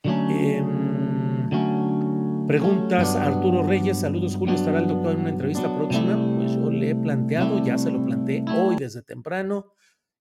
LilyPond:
\new Staff \with { instrumentName = "Clean electric guitar" } { \time 4/4 \key d \major \tempo 4 = 82 <d fis a cis'>2 <d fis a cis'>4. <fis a cis'>8 | <g, fis b d'>2 <g, fis b d'>4. <fis b d'>8 | <c g a e'>2 <c g a e'>4. <g a e'>8 | }